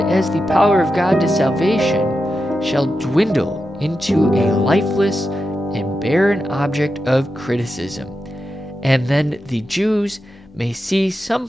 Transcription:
Already playing: G2 D#3 C4 D#4 D#5
0.50 D#5 G5
1.12 G3 D#5
1.78 C5 D#5
2.50 D#4
3.30 D#5
4.09 G2 D3 B3 G4
4.16 G3
4.23 B3
4.30 G4
4.37 D5
4.44 G5

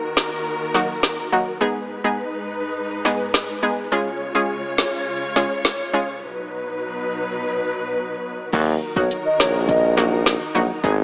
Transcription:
Already playing: D#2 D#3 F#4 A#4
0.17 snare
0.74 F#3 A#3 D#4 F#4, snare
1.03 snare
1.32 F#3 A#3 D#4 F#4
1.61 G#2 G#3 B3 D#4 G#4 B4
2.04 G#3 B3 D#4 G#4
3.05 G#3 B3 D#4 G#4, snare
3.34 snare
3.63 G#3 B3 D#4 G#4
3.92 C#3 G#3 C#4 F4 G#4 C#5
4.35 G#3 C#4 F4 G#4
4.78 snare
5.36 G#3 C#4 F4 G#4, snare
5.65 snare
5.93 G#3 C#4 F4 G#4
6.23 B2 F#3 D#4 B4
8.53 D#2 D#3 F#3 A#3 D#4 F#4 A#4, kick, closed hi-hat, crash
8.96 B1 F#3 A#3 D#4 F#4 C#5, kick
9.11 closed hi-hat
9.25 D#5
9.40 A#1 C#5, snare
9.69 D#5, kick, closed hi-hat
9.97 F#3 A#3 D#4 F#4, snare
10.26 snare, closed hi-hat
10.55 A#1 F#3 A#3 D#4 F#4
10.84 G#1 G#3 B3 D#4 G#4, kick, closed hi-hat

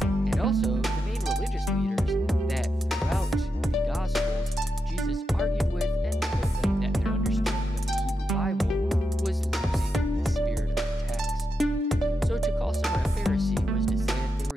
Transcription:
0.01 G1 G3, kick, closed hi-hat
0.33 G1, kick, closed hi-hat
0.44 A3
0.64 G1, closed hi-hat
0.84 A5, snare, clap, closed hi-hat
1.15 closed hi-hat
1.21 closed hi-hat
1.26 G5, closed hi-hat
1.31 closed hi-hat
1.36 closed hi-hat
1.47 closed hi-hat
1.67 G3, closed hi-hat
1.98 G1, kick, closed hi-hat
2.08 G4
2.19 D2
2.29 D2, kick, closed hi-hat
2.50 closed hi-hat
2.57 closed hi-hat
2.64 closed hi-hat
2.81 closed hi-hat
2.91 A#5, snare, clap
3.02 G1, kick
3.12 G1, kick, open hi-hat
3.33 D1 D4, kick, closed hi-hat
3.53 D2
3.64 D1, kick, closed hi-hat
3.74 D5
3.84 E1
3.95 D1, closed hi-hat
4.15 D5, snare, clap, closed hi-hat
4.46 closed hi-hat
4.52 closed hi-hat
4.57 A5, closed hi-hat
4.62 closed hi-hat
4.67 closed hi-hat
4.78 closed hi-hat
4.98 D4, closed hi-hat
5.29 D1, kick, closed hi-hat
5.39 D5
5.50 F1
5.60 D1, kick, closed hi-hat
5.81 D5, closed hi-hat
6.02 D2
6.12 closed hi-hat
6.22 A5, snare, clap
6.33 D1, kick
6.43 D1, kick, open hi-hat
6.63 G1 G3, kick, closed hi-hat
6.95 G1, kick, closed hi-hat
7.06 A3
7.26 G1, closed hi-hat
7.46 A5, snare, clap, closed hi-hat
7.77 closed hi-hat
7.83 closed hi-hat
7.88 G5, closed hi-hat
7.93 closed hi-hat
7.98 closed hi-hat
8.09 closed hi-hat
8.29 G3, closed hi-hat
8.60 G1, kick, closed hi-hat
8.70 G4
8.81 D2
8.91 D2, kick, closed hi-hat
9.12 closed hi-hat
9.19 closed hi-hat
9.26 closed hi-hat
9.43 closed hi-hat
9.53 A#5, snare, clap
9.64 G1, kick
9.74 G1, kick, open hi-hat
9.95 D1 D4, kick, closed hi-hat
10.15 D2
10.26 D1, kick, closed hi-hat
10.36 D5
10.46 E1
10.57 D1, closed hi-hat
10.77 D5, snare, clap, closed hi-hat
11.09 closed hi-hat
11.14 closed hi-hat
11.19 A5, closed hi-hat
11.24 closed hi-hat
11.29 closed hi-hat
11.40 closed hi-hat
11.60 D4, closed hi-hat
11.91 D1, kick, closed hi-hat
12.01 D5
12.12 F1
12.22 D1, kick, closed hi-hat
12.43 D5, closed hi-hat
12.64 D2
12.74 closed hi-hat
12.84 A5, snare, clap
12.95 D1, kick
13.05 D1, kick, open hi-hat
13.26 G1 G3, kick, closed hi-hat
13.57 G1, kick, closed hi-hat
13.68 A3
13.88 G1, closed hi-hat
14.08 A5, snare, clap, closed hi-hat
14.40 closed hi-hat
14.45 closed hi-hat

